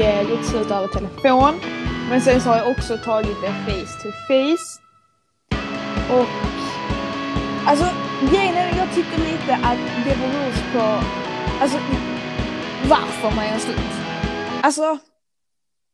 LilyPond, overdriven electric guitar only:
\new Staff \with { instrumentName = "Overdriven electric guitar" } { \clef bass \time 4/4 \key e \mixolydian \tempo 4 = 131 <d a d'>4. r2 <e b e'>8 | <e, b, e>4. r2 <g, d g>8 | r1 | \key cis \minor <cis gis cis' e'>8 <cis gis cis' e'>8 <cis gis cis' e'>8 <cis gis cis' e'>8 <cis gis cis' e'>8 <cis gis cis' e'>8 <cis gis cis' e'>8 <cis gis cis' e'>8 |
<cis gis cis' e'>8 <cis gis cis' e'>8 <cis gis cis' e'>8 <cis gis cis' e'>8 <cis gis cis' e'>8 <cis gis cis' e'>8 <cis gis cis' e'>8 <cis gis cis' e'>8 | <b, dis fis b dis'>8 <b, dis fis b dis'>8 <b, dis fis b dis'>8 <b, dis fis b dis'>8 <b, dis fis b dis'>8 <b, dis fis b dis'>8 <b, dis fis b dis'>8 <b, dis fis b dis'>8 | <b, dis fis b dis'>8 <b, dis fis b dis'>8 <b, dis fis b dis'>8 <b, dis fis b dis'>8 <b, dis fis b dis'>8 <b, dis fis b dis'>8 <b, dis fis b dis'>8 <e gis b e' gis'>8 | <e gis b e' gis'>8 <e gis b e' gis'>8 <e gis b e' gis'>8 <e gis b e' gis'>8 <e gis b e' gis'>8 <e gis b e' gis'>8 <e gis b e' gis'>8 <e gis b e' gis'>8 | }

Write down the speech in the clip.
eh, gjort slut över telefon. Men sen så har jag också tagit det face to face. Och alltså grejen är jag tycker lite att det beror på, alltså varför man gör slut. Alltså,